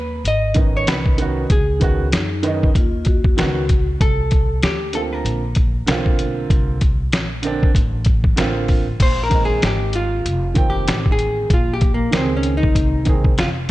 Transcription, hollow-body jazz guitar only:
0.00 0.22 B4 medium
0.28 0.76 D#5 loud
0.77 0.89 C#5 medium
0.89 1.53 B4 medium
1.52 3.35 G#4 medium
4.01 4.65 A4 loud
4.64 4.95 G4 medium
4.95 5.00 A4 loud
5.13 8.38 A#4 medium
9.02 9.23 C5 loud
9.23 9.44 A#4 medium
9.45 9.63 G#4 loud
9.66 9.96 G4 medium
9.95 10.70 F4 loud
10.70 11.11 G4 medium
11.12 11.53 G#4 medium
11.54 11.73 F4 medium
11.74 11.92 G4 medium
11.94 12.14 A#3 medium
12.17 12.36 C4 medium
12.37 12.55 C#4 medium
12.57 13.14 D#4 medium
13.40 13.48 F4 medium

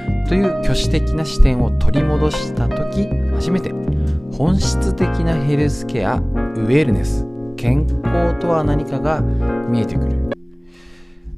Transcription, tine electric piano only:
0.00 0.14 C3 medium
0.00 0.14 G3 medium
0.00 0.15 A#3 medium
0.00 0.18 D#4 medium
0.00 0.16 D5 medium
0.28 1.64 C3 medium
0.28 1.64 G3 medium
0.28 1.65 A#3 soft
0.28 0.34 D4 soft
0.28 1.66 D#5 medium
0.37 1.68 D#4 medium
1.96 3.18 C3 medium
1.96 3.18 G3 medium
1.96 3.18 A#3 medium
1.96 3.19 D#4 medium
1.96 3.19 C5 medium
3.31 4.51 C3 medium
3.31 4.52 G3 medium
3.31 4.52 A#3 medium
3.31 4.52 D#4 medium
3.31 4.53 G4 medium
4.62 4.97 G3 medium
4.62 4.97 A#3 medium
4.62 4.97 C4 medium
4.62 4.98 D#4 medium
4.62 4.98 A#4 medium
4.99 6.21 A#2 medium
4.99 6.22 A#3 medium
4.99 6.22 C#4 medium
4.99 6.23 G#4 medium
4.99 6.23 C5 loud
6.35 7.71 A#2 medium
6.35 7.72 A#3 medium
6.35 7.72 C#4 medium
6.35 7.73 G#4 medium
6.35 7.73 C#5 medium
8.03 9.25 A#2 medium
8.03 9.26 A#3 medium
8.03 9.26 C#4 medium
8.03 9.26 G#4 medium
8.03 9.27 C#5 loud
9.39 10.33 A#2 medium
9.39 10.33 A#3 medium
9.39 10.33 C#4 medium
9.39 10.33 G#4 medium
9.39 9.46 A#4 medium
9.49 10.33 C5 medium

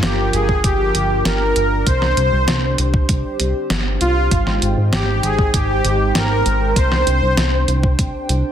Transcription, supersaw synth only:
0.03 0.34 G4 medium
0.34 0.65 G#4 medium
0.64 1.27 G4 medium
1.25 1.83 A#4 loud
1.87 3.05 C5 loud
4.01 4.58 F4 loud
4.93 5.21 G4 medium
5.24 5.55 G#4 medium
5.54 6.17 G4 loud
6.16 6.73 A#4 loud
6.77 7.95 C5 loud

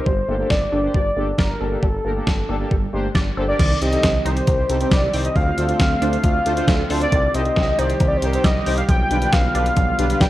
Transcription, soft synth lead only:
0.00 0.52 C5 loud
0.51 0.94 D5 loud
0.94 1.36 D5 loud
1.38 1.80 A#4 medium
1.83 3.11 A4 medium
3.37 3.42 C5 medium
3.48 3.79 D5 medium
3.81 4.22 D#5 loud
4.26 4.88 C5 loud
4.92 5.23 D5 medium
5.25 5.37 D#5 medium
5.36 5.80 F5 loud
5.80 6.92 F5 loud
6.90 7.01 C5 medium
7.01 7.32 D5 loud
7.34 7.80 D#5 loud
7.79 8.10 C5 loud
8.08 8.19 D5 medium
8.17 8.28 C5 medium
8.26 8.37 A#4 medium
8.35 8.44 C5 medium
8.45 8.75 D#5 loud
8.78 8.83 F5 loud
8.89 9.34 G5 loud
9.33 10.23 F5 loud
10.21 10.30 G5 loud

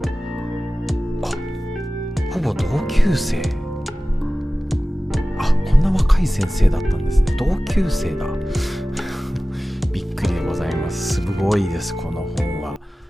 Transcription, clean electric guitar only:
0.07 0.92 A#4 medium
0.92 1.33 A4 medium
1.33 1.76 A4 medium
1.76 2.19 G4 medium
2.18 2.29 A4 medium
2.62 4.27 C5 medium
5.17 6.02 A#4 medium
6.02 6.43 A4 medium
6.43 6.86 A4 medium
6.85 7.29 G4 medium
7.28 7.70 A#4 medium
7.70 9.36 D5 medium
10.70 11.12 G4 medium
11.12 11.55 F4 medium
11.56 12.35 A4 medium
12.40 12.76 A4 medium

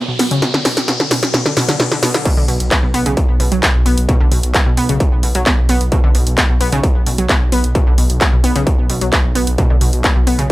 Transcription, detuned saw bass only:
2.37 2.46 B1 medium
2.48 2.58 B1 loud
2.60 2.69 B1 medium
2.83 2.92 B1 medium
2.95 3.04 B1 loud
3.06 3.15 B1 medium
3.29 3.38 B1 medium
3.40 3.50 B1 loud
3.52 3.61 B1 medium
3.75 3.84 B1 medium
3.86 3.95 B1 loud
3.98 4.07 B1 medium
4.21 4.30 B1 medium
4.32 4.41 B1 loud
4.44 4.53 B1 medium
4.66 4.75 B1 medium
4.78 4.87 B1 loud
4.89 4.98 B1 medium
5.12 5.21 B1 medium
5.23 5.33 B1 loud
5.35 5.44 B1 loud
5.58 5.67 B1 medium
5.69 5.79 B1 medium
5.81 5.90 B1 medium
6.04 6.13 B1 medium
6.15 6.24 B1 loud
6.27 6.36 B1 medium
6.50 6.59 B1 medium
6.61 6.70 B1 loud
6.72 6.82 B1 medium
6.95 7.04 B1 medium
7.06 7.16 B1 loud
7.18 7.27 B1 medium
7.41 7.50 B1 medium
7.52 7.62 B1 loud
7.64 7.73 B1 medium
7.87 7.96 B1 medium
7.98 8.08 B1 loud
8.10 8.19 B1 medium
8.33 8.42 B1 medium
8.44 8.53 B1 loud
8.56 8.65 B1 medium
8.78 8.88 B1 medium
8.90 8.99 B1 loud
9.02 9.11 B1 medium
9.24 9.33 B1 medium
9.35 9.45 B1 loud
9.47 9.56 B1 medium
9.70 9.79 B1 medium
9.81 9.91 B1 loud
9.93 10.02 B1 medium
10.16 10.25 B1 medium
10.27 10.37 B1 loud
10.39 10.48 B1 medium

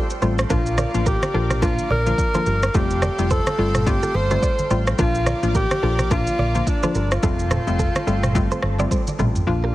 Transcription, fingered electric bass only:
0.22 0.43 A1 loud
0.50 0.83 A#1 loud
0.94 1.16 A1 medium
1.34 1.76 A#1 loud
1.90 2.11 A#1 loud
2.46 2.67 G1 medium
2.74 3.08 F1 loud
3.19 3.40 F1 medium
3.58 4.01 G1 medium
4.15 4.36 G1 medium
4.71 4.92 A1 loud
4.99 5.32 A#1 loud
5.43 5.64 A1 loud
5.83 6.25 A#1 loud
6.39 6.60 A#1 loud
6.95 7.16 G1 loud
7.23 7.56 F1 loud
7.67 7.88 F1 medium
8.07 8.49 G1 loud
8.63 8.84 G1 medium
9.19 9.40 A1 loud
9.47 9.75 A#1 medium

